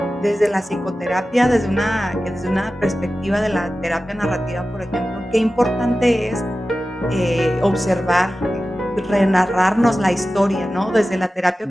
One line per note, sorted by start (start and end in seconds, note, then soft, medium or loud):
0.00 1.39 C#2 soft
0.00 1.39 C#3 soft
0.00 0.71 F3 medium
0.00 0.71 B3 soft
0.00 0.72 C#4 soft
0.00 1.44 F4 soft
0.00 0.72 G#4 medium
0.00 1.06 C#5 medium
0.00 1.43 D#5 medium
0.71 1.14 F3 soft
0.71 1.14 B3 soft
0.71 1.15 C#4 soft
0.71 1.15 G#4 medium
1.06 1.43 A#4 medium
1.06 1.80 C#5 medium
1.42 2.80 F#1 soft
1.42 2.80 F#2 soft
1.42 1.85 F#3 soft
1.42 1.85 C#4 soft
1.42 1.86 F4 soft
1.42 1.75 A#4 medium
1.77 2.14 A#4 medium
2.13 2.56 F#3 medium
2.13 2.57 C#4 soft
2.13 2.57 F4 soft
2.13 2.57 A#4 medium
2.46 2.84 B4 medium
2.82 4.20 F#1 soft
2.82 4.21 F#2 soft
2.82 3.25 F#3 medium
2.82 3.26 C#4 soft
2.82 3.26 D#4 soft
2.82 3.27 A#4 medium
2.82 4.28 C#5 medium
3.52 3.96 F#3 medium
3.52 3.96 C#4 soft
3.52 3.96 D#4 soft
3.52 3.97 A#4 medium
4.23 5.59 B1 soft
4.23 5.59 B2 soft
4.23 4.66 F#3 medium
4.23 4.66 B3 medium
4.23 4.67 D#4 soft
4.23 4.66 A#4 medium
4.23 4.96 D#5 medium
4.92 5.35 F#3 medium
4.92 5.36 B3 medium
4.92 5.36 D#4 soft
4.92 5.36 A#4 medium
4.92 5.66 F5 medium
5.60 6.99 B1 soft
5.60 6.99 B2 soft
5.60 6.04 F#3 medium
5.60 6.05 B3 soft
5.60 6.05 D#4 soft
5.60 6.06 G#4 medium
5.65 7.01 F#4 medium
5.65 6.65 D#5 medium
6.32 6.75 F#3 medium
6.32 6.75 B3 soft
6.32 6.70 D#4 soft
6.32 6.76 G#4 medium
6.70 7.01 D#4 medium
6.70 7.02 A#4 medium
7.01 8.39 B1 soft
7.01 8.39 B2 soft
7.01 7.45 F#3 medium
7.01 7.46 B3 medium
7.01 7.46 D#4 medium
7.01 7.46 A#4 medium
7.38 8.04 F#4 medium
7.72 8.15 F#3 medium
7.72 8.15 B3 medium
7.72 8.16 D#4 medium
7.72 8.07 A#4 medium
8.09 8.41 A#4 medium
8.41 9.80 G#1 soft
8.41 9.80 G#2 soft
8.41 8.85 F#3 medium
8.41 8.85 B3 soft
8.41 8.85 D#4 soft
8.41 8.85 G#4 medium
8.41 8.77 C#5 medium
8.46 9.82 F#4 medium
8.79 9.52 B4 medium
9.10 9.55 F#3 soft
9.10 9.55 B3 soft
9.10 9.56 D#4 soft
9.10 9.56 G#4 medium
9.49 9.85 A#4 medium
9.82 11.22 C#2 soft
9.82 11.22 C#3 soft
9.82 10.26 F#3 medium
9.82 10.27 B3 soft
9.82 10.27 C#4 soft
9.82 10.21 G#4 medium
10.18 10.92 F#4 medium
10.53 10.97 F#3 medium
10.53 10.89 B3 soft
10.53 10.98 C#4 soft
10.53 10.98 G#4 medium
10.89 11.24 B3 soft
10.89 11.26 F4 medium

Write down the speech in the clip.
desde la psicoterapia, desde una, desde una perspectiva de la terapia narrativa, por ejemplo, qué importante es eh, observar, renarrarnos la historia, ¿no? Desde la terapia mm.